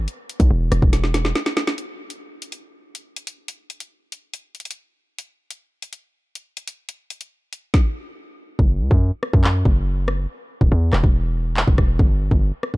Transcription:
0.08 closed hi-hat
0.29 closed hi-hat
0.40 B1, kick, closed hi-hat
0.51 E1
0.72 E1, cross-stick, closed hi-hat
0.82 E1, kick
0.93 snare, closed hi-hat
1.04 snare
1.14 snare, closed hi-hat
1.25 snare
1.35 snare
1.46 snare
1.57 snare
1.67 snare
1.78 closed hi-hat
2.10 closed hi-hat
2.42 closed hi-hat
2.52 closed hi-hat
2.95 closed hi-hat
3.16 closed hi-hat
3.27 closed hi-hat
3.48 closed hi-hat
3.70 closed hi-hat
3.80 closed hi-hat
4.12 closed hi-hat
4.34 closed hi-hat
4.55 closed hi-hat
4.60 closed hi-hat
4.65 closed hi-hat
4.71 closed hi-hat
5.18 closed hi-hat
5.51 closed hi-hat
5.82 closed hi-hat
5.93 closed hi-hat
6.35 closed hi-hat
6.57 closed hi-hat
6.68 closed hi-hat
6.89 closed hi-hat
7.10 closed hi-hat
7.21 closed hi-hat
7.53 closed hi-hat
7.74 kick, snare
8.59 F#1, kick
8.80 C#2
8.91 F#2, kick
9.23 cross-stick
9.33 F#2, kick
9.44 clap
9.65 F#1, kick
10.08 cross-stick
10.61 E1, kick
10.72 E2
10.93 E1, cross-stick, clap
11.04 E1, kick
11.57 clap
11.68 E1, kick
11.78 E1, kick, cross-stick
11.99 G1, kick
12.31 G1, kick
12.63 cross-stick
12.74 G1, kick

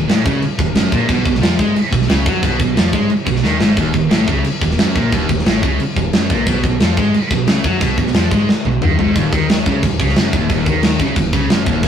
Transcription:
0.09 A1 A2, snare, crash
0.25 C#2 C#3, kick
0.42 crash
0.58 D#1 D#2, kick
0.75 F#1 F#2, snare, crash
0.91 A#1 A#2, kick
1.08 B1 B2, kick, crash
1.24 B1 B2, kick
1.35 snare
1.40 F2 F3, snare, crash
1.58 G#2 G#3, kick
1.76 crash
1.92 B1 B2, kick
2.02 snare
2.08 C#2 C#3, snare, crash
2.26 F#2 F#3, kick
2.42 B1 B2, kick, crash
2.59 B1 B2, kick
2.76 F2 F3, snare, crash
2.93 G#2 G#3, kick
3.10 crash
3.27 B1 B2, kick
3.36 snare
3.43 D#2 D#3, snare
3.60 G#1 G#2, snare
3.77 D#1 D#2, kick, crash
3.93 D#1 D#2, kick
4.10 A1 A2, snare, crash
4.26 C#2 C#3, kick
4.44 crash
4.60 D#1 D#2, kick
4.71 snare
4.78 F#1 F#2, snare, crash
4.94 A#1 A#2, kick
5.11 D#1 D#2, kick, crash
5.28 D#1 D#2, kick
5.39 snare
5.45 A1 A2, snare, crash
5.62 C#2 C#3, kick
5.80 crash
5.96 D#1 D#2, kick
6.13 F#1 F#2, snare, crash
6.29 A#1 A#2, kick
6.46 B1 B2, kick, crash
6.63 B1 B2, kick
6.80 F2 F3, snare, crash
6.96 G#2 G#3, kick
7.14 crash
7.31 B1 B2, kick
7.47 C#2 C#3, snare, crash
7.64 F#2 F#3, kick
7.80 B1 B2, kick, crash
7.98 B1 B2, kick
8.07 snare
8.14 F2 F3, snare, crash
8.31 G#2 G#3, kick
8.49 snare
8.65 B1 B2, high tom
8.82 D#2 D#3, mid tom
8.99 G#1 G#2, floor tom
9.16 D#1 D#2, kick, crash
9.32 D#2 D#3, kick
9.49 snare, crash
9.66 C#2 C#3, kick
9.83 D#1 D#2, kick, crash
10.00 C#2 C#3, kick
10.09 snare
10.16 F#1 F#2, snare, crash
10.33 D#1 D#2, kick
10.50 D#1 D#2, kick, crash
10.66 D#2 D#3, kick
10.83 snare, crash
11.00 C#2 C#3, kick
11.16 D#1 D#2, kick, crash
11.33 C#2 C#3, kick
11.49 F#1 F#2, snare, crash
11.65 D#1 D#2, kick
11.83 D#1 D#2, kick, crash

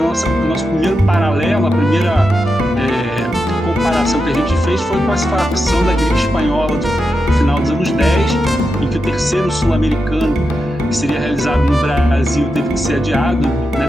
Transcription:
Already playing: E2 G3 A#3 D4 E4 A#4
0.12 C5, high conga
0.25 C2 G3 A#3 D4 E4, high bongo, low bongo, high conga, claves
0.54 G3 A#3 D4 E4, high bongo, high conga, claves
0.70 high bongo, high conga
0.83 G3 A#3 D4 G4, high bongo, high conga
0.99 G2, high bongo, high conga, low conga, claves
1.12 G3 A#3 D4 E4, high bongo, high conga
1.29 high conga
1.41 G2 G3 A#3 D4 E4, high bongo, low bongo, high conga, claves
1.58 high bongo, high conga
1.71 A3 B3 D4 F4 B4, high bongo, high conga
1.87 high conga
2.00 A3 B3 D4 F4, high bongo, high conga, claves
2.15 G2 E5
2.30 A3 B3 D4 F4 F5, high bongo, high conga
2.45 D5, high conga
2.59 B1 A3 B3 D4 F4 B4, high bongo, low bongo, high conga, claves
2.74 G4, high conga
2.87 A3 B3 D4 F4 A4, high bongo, claves
3.03 D4, high bongo, high conga
3.17 A3 B3 D4 F4, high bongo, high conga
3.32 E2 A4, high bongo, high conga, low conga, claves
3.46 G#3 B3 D4 F4 G#4, high bongo, high conga, low conga
3.62 A4, high conga
3.75 A1 G#3 B3 D4 E4 B4, high bongo, low bongo, high conga, claves
3.91 G#4, high bongo, high conga
4.05 G3 B3 C4 E4 A4, high bongo, high conga
4.20 B4, high conga
4.34 G3 B3 C4 E4 D5, high bongo, high conga, claves
4.49 E2 C5
4.63 G3 B3 C4 D4 B4, high bongo, high conga
4.79 A4, high conga
4.92 D2 G3 B3 C4 D4 G4, high bongo, low bongo, high conga, claves
5.09 F4
5.21 F#3 A3 C4 E4 F#4, high bongo, high conga, claves
5.37 D4, high bongo
5.51 F#3 A3 C4 F#4, high bongo, high conga
5.66 A1 A#4, high bongo, high conga, low conga, claves
5.80 F#3 A3 C4 E4 A4, high bongo, high conga, low conga
5.96 A#4, high conga
6.09 G1 F#3 A3 C4 E4 C5, high bongo, low bongo, high conga, claves
6.25 high bongo, high conga
6.39 F3 A3 B3 D4, high bongo, high conga
6.54 high conga
6.68 F3 A3 B3 D4, high bongo, high conga, claves
6.83 E1 A#4
6.97 F3 G#3 B3 D4 G#4, high bongo, high conga
7.13 A#4, high conga
7.27 D2 F3 G#3 B3 D4 B4, high bongo, low bongo, high conga, claves
7.56 F#3 A3 C4 E4, high bongo, high conga, claves
7.71 high bongo, high conga
7.86 F#3 A3 C4 E4, high bongo, high conga
8.01 D2 A#4, high bongo, high conga, low conga, claves
8.15 F#3 A3 C4 F#4 A4, high bongo, high conga
8.30 A#4, high bongo, high conga
8.44 G1 F#3 A3 C4 D4 C5, low bongo, claves
8.59 low bongo, low conga
8.74 A3 B3 D4 F4, high bongo, high conga
8.89 high conga
9.03 A3 B3 D4 F4 B4, high bongo, high conga, claves
9.18 D2
9.32 A3 B3 D4 F4 D5, high bongo, high conga
9.48 A4, high conga
9.62 G1 A3 B3 D4 F4, high bongo, low bongo, high conga, claves
9.91 A3 B3 D4 F4, high bongo, high conga, claves
10.06 high bongo, high conga
10.20 A3 B3 D4 F4, high bongo, high conga
10.35 D2, high bongo, high conga, low conga, claves
10.50 A3 B3 D4 F4, high bongo, high conga
10.65 high conga
10.79 G1 A3 B3 D4 F4, high bongo, low bongo, high conga, claves
10.95 high bongo, high conga
11.08 A3 B3 D4 F4, high bongo, high conga
11.24 high conga
11.38 A3 B3 D4 F4 B4, high bongo, high conga, claves
11.53 D2
11.67 A3 B3 D4 F4 D5, high bongo, high conga
11.83 A4, high conga
11.97 D2 A3 B3 D4 F4, high bongo, low bongo, high conga, claves
12.26 A3 C4 E4 F4, high bongo, high conga, claves
12.41 high bongo, high conga
12.55 A3 C4 E4 F4, high bongo, high conga
12.70 G1, high bongo, high conga, low conga, claves
12.84 A3 B3 D4 F4, high bongo, high conga
13.00 high conga
13.13 C2 A3 B3 D4 F4, high bongo, low bongo, high conga, claves
13.29 high bongo, high conga
13.43 A#3 D4 E4 G4, high bongo, high conga
13.59 high conga
13.72 A#3 D4 E4 G4 E5, high bongo, high conga, claves

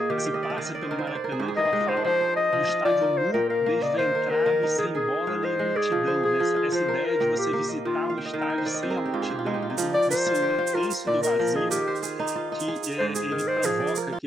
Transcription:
Already playing: A#2 A#3 F4 G#4 D#5 G5
0.10 D#3 G4 F5
0.18 G5
0.26 F5
0.34 D#5
0.43 D5
0.50 D#5
0.58 D#3 F5
0.66 D#5
0.75 D5
0.82 C5
0.91 D#3 A#4
0.99 C5
1.07 D5
1.15 C5
1.24 A#4
1.32 G#4
1.39 G#2 G4
1.48 G#4
1.56 A#4 D#5
1.65 G#4
1.73 G#3 G4
1.80 F4
1.88 D#4 C5
1.97 D4
2.04 F3 C5
2.21 C5
2.36 G#4 D#5
2.53 F3
2.69 F4
2.85 F3 D5
3.02 A#4
3.17 C5
3.33 A#2 A#4 G5
3.48 A#4 F5
3.66 A#3
3.82 D5 D#5
3.98 D#3 C5
4.15 A#4
4.30 G4 A#4
4.46 D#3
4.63 D#4
4.79 D#3 G#4
4.95 G#4
5.27 G#2 F5
5.43 C5 D#5
5.59 G#3
5.76 G#4 D5
5.92 F3
6.07 C5
6.23 G#4
6.40 F3
6.56 F4
6.72 F3 C5
6.88 A#4
7.05 A#4
7.20 A#2 G5
7.37 G4 F5
7.53 A#3
7.69 D#5
7.85 D#3 F4
8.10 F5
8.18 G5
8.25 D#5
8.34 D#3 D#4 F5
8.42 G5
8.50 G#5
8.58 C5
8.66 D#3 D5
8.74 D#5
8.83 C4 C5
8.90 A#4
8.97 G#4
9.05 G4
9.14 G#2 F4
9.22 G#4
9.30 G4
9.39 F4
9.46 G#3 D#4
9.54 G4
9.62 F4
9.70 D#4
9.78 F3, shaker
9.93 D5
10.03 shaker
10.10 A#4 C5, shaker
10.26 F4
10.35 shaker
10.42 G4
10.58 F4
10.67 shaker
10.75 F4 A#4
10.83 shaker
10.91 shaker
11.07 A#2 D5
11.22 A#4, shaker
11.39 F3
11.47 shaker
11.55 G#4 D#5
11.71 D#3 G4, shaker
11.87 C5
11.96 shaker
12.03 G#4, shaker
12.19 D#4
12.27 shaker
12.36 F4
12.52 D#4
12.60 shaker
12.68 G#4
12.76 shaker
12.83 shaker
12.91 shaker
12.98 G#2 C5
13.14 G#4, shaker
13.32 D#3
13.39 shaker
13.48 C5 D5
13.63 F3 G#4, shaker
13.80 D5
13.87 shaker
13.95 A#4, shaker
14.13 F4

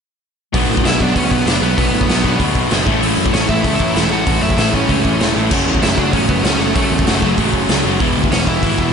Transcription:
0.54 B1 B2 F#3 B3 D4 F#4, kick, open hi-hat
0.70 A2
0.77 kick
0.84 B1 B2 F#3 B3 D4 E4 F#4 E5, snare, open hi-hat
1.00 B1 B2 F#3 B3 D4 F#4 D5, kick
1.15 D2 B2 F#3 B3 C#4 D4 F#4 C#5, kick, open hi-hat
1.31 B1 B3 B4, kick
1.46 F#1 B2 F#3 B3 D4 F#4 D5, snare, open hi-hat
1.61 B1 B2 F#3 B3 D4 F#4 B4
1.76 B1 B2 F#3 B3 D4 F#4 B4, kick, open hi-hat
1.94 A2
2.01 kick
2.07 B1 B2 F#3 B3 D4 F#4, snare, open hi-hat
2.23 B1 B2 F#3 B3 D4 F#4, kick
2.39 D2 B2 F#3 B3 D4 F#4, kick, open hi-hat
2.55 B1, kick
2.70 F#1 B2 F#3 B3 D4 F#4, snare, open hi-hat
2.85 A1 A2 E3 A3 C#4 E4, kick
3.01 A1 A2 E3 A3 C#4 E4, open hi-hat
3.17 F#2
3.26 kick
3.32 A1 A2 E3 A3 C#4 E4 C#5, snare, open hi-hat
3.48 A1 A2 E3 A3 C#4 E4 E5, kick
3.63 C#2 A2 E3 A3 C#4 E4, kick, open hi-hat
3.80 A1, kick
3.95 E1 A2 E3 A3 C#4 E4, snare, open hi-hat
4.11 A1 A2 E3 A3 C#4 E4 F#4 F#5
4.26 A1 A2 E3 A3 C#4 E4, kick, open hi-hat
4.42 F#2 E4 E5
4.50 kick
4.57 A1 A2 E3 A3 C#4 E4 E5, snare, open hi-hat
4.73 A1 A2 E3 A3 C#4 E4 C#5, kick
4.89 C#2 A2 E3 A3 C#4 E4, kick, open hi-hat
5.05 A1, kick
5.20 E1 A2 E3 A3 C#4 E4, snare, open hi-hat
5.35 A1 A2 E3 A3 C#4 E4
5.51 F#1 F#2 C#3 F#3 A3 C#4 F#4, kick, crash
5.66 E2
5.75 kick
5.82 F#1 F#2 C#3 F#3 A3 C#4 E4 F#4 E5, snare, open hi-hat
5.97 F#1 F#2 C#3 F#3 A3 C#4 D4 F#4 D5, kick
6.13 A1 F#2 C#3 F#3 A3 C#4 F#4 C#5, kick, open hi-hat
6.29 F#1 B3 B4, kick
6.44 C#2 F#2 C#3 F#3 A3 C#4 F#4 C#5, snare, open hi-hat
6.59 F#1 F#2 C#3 F#3 A3 C#4 F#4 A4
6.74 F#1 F#2 C#3 F#3 A3 C#4 F#4 A4, kick, open hi-hat
6.92 E2
6.99 kick
7.06 F#1 F#2 C#3 F#3 A3 C#4 F#4, snare, open hi-hat
7.22 F#1 F#2 C#3 F#3 A3 C#4 F#4, kick
7.37 A1 F#2 C#3 F#3 A3 C#4 F#4, kick, open hi-hat
7.54 F#1, kick
7.68 C#2 F#2 C#3 F#3 A3 C#4 F#4, snare, open hi-hat
7.84 F#1 F#2 C#3 F#3 A3 C#4 F#4
8.00 E1 E2 B2 E3 G#3 B3 E4, kick, open hi-hat
8.17 D2
8.24 kick
8.31 E1 E2 B2 E3 G#3 B3 C#4 E4 C#5, snare, open hi-hat
8.47 E1 E2 B2 E3 G#3 B3 E4 E5, kick
8.62 G#1 E2 B2 E3 G#3 B3 E4, kick, open hi-hat
8.78 E1, kick

